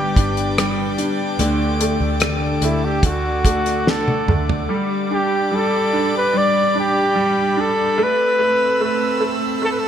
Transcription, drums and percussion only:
0, 0, Header, 1, 2, 480
1, 0, Start_track
1, 0, Key_signature, 1, "major"
1, 0, Tempo, 821918
1, 813, Time_signature, 4, 2, 24, 8
1, 5766, End_track
2, 0, Start_track
2, 0, Title_t, "Drums"
2, 96, Note_on_c, 9, 36, 77
2, 100, Note_on_c, 9, 42, 77
2, 154, Note_off_c, 9, 36, 0
2, 158, Note_off_c, 9, 42, 0
2, 217, Note_on_c, 9, 42, 49
2, 275, Note_off_c, 9, 42, 0
2, 339, Note_on_c, 9, 42, 68
2, 341, Note_on_c, 9, 37, 95
2, 398, Note_off_c, 9, 42, 0
2, 399, Note_off_c, 9, 37, 0
2, 574, Note_on_c, 9, 42, 61
2, 633, Note_off_c, 9, 42, 0
2, 813, Note_on_c, 9, 42, 74
2, 872, Note_off_c, 9, 42, 0
2, 1055, Note_on_c, 9, 42, 68
2, 1113, Note_off_c, 9, 42, 0
2, 1285, Note_on_c, 9, 42, 70
2, 1295, Note_on_c, 9, 37, 105
2, 1344, Note_off_c, 9, 42, 0
2, 1353, Note_off_c, 9, 37, 0
2, 1529, Note_on_c, 9, 42, 73
2, 1587, Note_off_c, 9, 42, 0
2, 1769, Note_on_c, 9, 36, 86
2, 1770, Note_on_c, 9, 42, 76
2, 1828, Note_off_c, 9, 36, 0
2, 1828, Note_off_c, 9, 42, 0
2, 2012, Note_on_c, 9, 36, 80
2, 2016, Note_on_c, 9, 42, 78
2, 2071, Note_off_c, 9, 36, 0
2, 2075, Note_off_c, 9, 42, 0
2, 2137, Note_on_c, 9, 42, 47
2, 2142, Note_on_c, 9, 37, 30
2, 2195, Note_off_c, 9, 42, 0
2, 2200, Note_off_c, 9, 37, 0
2, 2262, Note_on_c, 9, 38, 52
2, 2321, Note_off_c, 9, 38, 0
2, 2381, Note_on_c, 9, 48, 58
2, 2440, Note_off_c, 9, 48, 0
2, 2502, Note_on_c, 9, 45, 87
2, 2560, Note_off_c, 9, 45, 0
2, 2625, Note_on_c, 9, 43, 89
2, 2683, Note_off_c, 9, 43, 0
2, 5766, End_track
0, 0, End_of_file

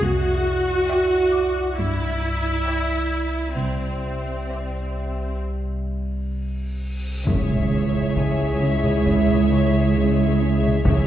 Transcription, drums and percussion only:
0, 0, Header, 1, 2, 480
1, 0, Start_track
1, 0, Key_signature, 4, "minor"
1, 0, Tempo, 881057
1, 9, Time_signature, 4, 2, 24, 8
1, 1449, Tempo, 921659
1, 3849, Tempo, 894188
1, 5885, End_track
2, 0, Start_track
2, 0, Title_t, "Taiko and cinematic ensemble drums"
2, 3850, Note_on_c, 9, 41, 80
2, 3904, Note_off_c, 9, 41, 0
2, 3972, Note_on_c, 9, 47, 40
2, 4025, Note_off_c, 9, 47, 0
2, 4331, Note_on_c, 9, 41, 73
2, 4384, Note_off_c, 9, 41, 0
2, 4692, Note_on_c, 9, 47, 39
2, 4745, Note_off_c, 9, 47, 0
2, 4812, Note_on_c, 9, 41, 72
2, 4866, Note_off_c, 9, 41, 0
2, 4935, Note_on_c, 9, 47, 40
2, 4989, Note_off_c, 9, 47, 0
2, 5653, Note_on_c, 9, 47, 43
2, 5706, Note_off_c, 9, 47, 0
2, 5772, Note_on_c, 9, 41, 94
2, 5826, Note_off_c, 9, 41, 0
2, 5885, End_track
0, 0, End_of_file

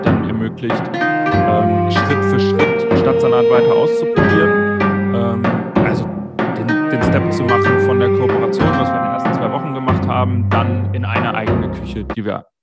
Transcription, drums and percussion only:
0, 0, Header, 1, 3, 480
1, 0, Start_track
1, 0, Key_signature, -3, "minor"
1, 0, Tempo, 633580
1, 43, Time_signature, 9, 3, 24, 8
1, 9207, End_track
2, 0, Start_track
2, 0, Title_t, "Darbuka"
2, 49, Note_on_c, 9, 64, 81
2, 125, Note_off_c, 9, 64, 0
2, 528, Note_on_c, 9, 63, 62
2, 604, Note_off_c, 9, 63, 0
2, 764, Note_on_c, 9, 62, 25
2, 840, Note_off_c, 9, 62, 0
2, 1001, Note_on_c, 9, 64, 89
2, 1077, Note_off_c, 9, 64, 0
2, 1248, Note_on_c, 9, 62, 25
2, 1324, Note_off_c, 9, 62, 0
2, 1485, Note_on_c, 9, 63, 70
2, 1561, Note_off_c, 9, 63, 0
2, 1727, Note_on_c, 9, 62, 25
2, 1803, Note_off_c, 9, 62, 0
2, 1972, Note_on_c, 9, 63, 70
2, 2048, Note_off_c, 9, 63, 0
2, 2212, Note_on_c, 9, 64, 85
2, 2288, Note_off_c, 9, 64, 0
2, 2691, Note_on_c, 9, 63, 61
2, 2767, Note_off_c, 9, 63, 0
2, 2932, Note_on_c, 9, 62, 25
2, 3008, Note_off_c, 9, 62, 0
2, 3166, Note_on_c, 9, 64, 93
2, 3242, Note_off_c, 9, 64, 0
2, 3412, Note_on_c, 9, 62, 26
2, 3488, Note_off_c, 9, 62, 0
2, 3648, Note_on_c, 9, 63, 69
2, 3724, Note_off_c, 9, 63, 0
2, 3891, Note_on_c, 9, 62, 27
2, 3967, Note_off_c, 9, 62, 0
2, 4127, Note_on_c, 9, 63, 68
2, 4203, Note_off_c, 9, 63, 0
2, 4363, Note_on_c, 9, 64, 84
2, 4439, Note_off_c, 9, 64, 0
2, 4840, Note_on_c, 9, 63, 61
2, 4916, Note_off_c, 9, 63, 0
2, 5077, Note_on_c, 9, 62, 29
2, 5153, Note_off_c, 9, 62, 0
2, 5312, Note_on_c, 9, 64, 100
2, 5388, Note_off_c, 9, 64, 0
2, 5557, Note_on_c, 9, 62, 28
2, 5633, Note_off_c, 9, 62, 0
2, 5804, Note_on_c, 9, 63, 68
2, 5880, Note_off_c, 9, 63, 0
2, 6043, Note_on_c, 9, 62, 24
2, 6119, Note_off_c, 9, 62, 0
2, 6281, Note_on_c, 9, 63, 61
2, 6356, Note_off_c, 9, 63, 0
2, 6518, Note_on_c, 9, 64, 91
2, 6594, Note_off_c, 9, 64, 0
2, 6767, Note_on_c, 9, 62, 25
2, 6843, Note_off_c, 9, 62, 0
2, 7008, Note_on_c, 9, 63, 59
2, 7084, Note_off_c, 9, 63, 0
2, 7246, Note_on_c, 9, 62, 29
2, 7322, Note_off_c, 9, 62, 0
2, 7486, Note_on_c, 9, 64, 102
2, 7562, Note_off_c, 9, 64, 0
2, 7733, Note_on_c, 9, 62, 23
2, 7809, Note_off_c, 9, 62, 0
2, 7965, Note_on_c, 9, 63, 73
2, 8041, Note_off_c, 9, 63, 0
2, 8211, Note_on_c, 9, 62, 24
2, 8287, Note_off_c, 9, 62, 0
2, 8451, Note_on_c, 9, 63, 72
2, 8527, Note_off_c, 9, 63, 0
2, 8686, Note_on_c, 9, 64, 82
2, 8762, Note_off_c, 9, 64, 0
2, 9174, Note_on_c, 9, 63, 51
2, 9207, Note_off_c, 9, 63, 0
2, 9207, End_track
3, 0, Start_track
3, 0, Title_t, "Frame drum"
3, 47, Note_on_c, 9, 64, 90
3, 123, Note_off_c, 9, 64, 0
3, 531, Note_on_c, 9, 64, 77
3, 607, Note_off_c, 9, 64, 0
3, 1012, Note_on_c, 9, 64, 87
3, 1088, Note_off_c, 9, 64, 0
3, 1497, Note_on_c, 9, 64, 69
3, 1573, Note_off_c, 9, 64, 0
3, 1964, Note_on_c, 9, 64, 71
3, 2040, Note_off_c, 9, 64, 0
3, 2203, Note_on_c, 9, 64, 97
3, 2279, Note_off_c, 9, 64, 0
3, 2683, Note_on_c, 9, 64, 67
3, 2758, Note_off_c, 9, 64, 0
3, 3163, Note_on_c, 9, 64, 102
3, 3238, Note_off_c, 9, 64, 0
3, 3642, Note_on_c, 9, 64, 67
3, 3718, Note_off_c, 9, 64, 0
3, 4124, Note_on_c, 9, 64, 83
3, 4200, Note_off_c, 9, 64, 0
3, 4365, Note_on_c, 9, 64, 100
3, 4441, Note_off_c, 9, 64, 0
3, 4841, Note_on_c, 9, 64, 81
3, 4916, Note_off_c, 9, 64, 0
3, 5322, Note_on_c, 9, 64, 101
3, 5398, Note_off_c, 9, 64, 0
3, 5801, Note_on_c, 9, 64, 75
3, 5877, Note_off_c, 9, 64, 0
3, 6285, Note_on_c, 9, 64, 76
3, 6361, Note_off_c, 9, 64, 0
3, 6523, Note_on_c, 9, 64, 81
3, 6598, Note_off_c, 9, 64, 0
3, 7010, Note_on_c, 9, 64, 76
3, 7086, Note_off_c, 9, 64, 0
3, 7490, Note_on_c, 9, 64, 84
3, 7565, Note_off_c, 9, 64, 0
3, 7974, Note_on_c, 9, 64, 68
3, 8049, Note_off_c, 9, 64, 0
3, 8452, Note_on_c, 9, 64, 66
3, 8527, Note_off_c, 9, 64, 0
3, 8692, Note_on_c, 9, 64, 87
3, 8768, Note_off_c, 9, 64, 0
3, 9166, Note_on_c, 9, 64, 64
3, 9207, Note_off_c, 9, 64, 0
3, 9207, End_track
0, 0, End_of_file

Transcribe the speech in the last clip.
dann ermöglicht, ähm, Schritt für Schritt Stadtsalat weiter auszuprobieren. Ähm, also den, den Step zu machen von der Kooperation, was wir in den ersten zwei Wochen gemacht haben, dann in eine eigene Küche, die wir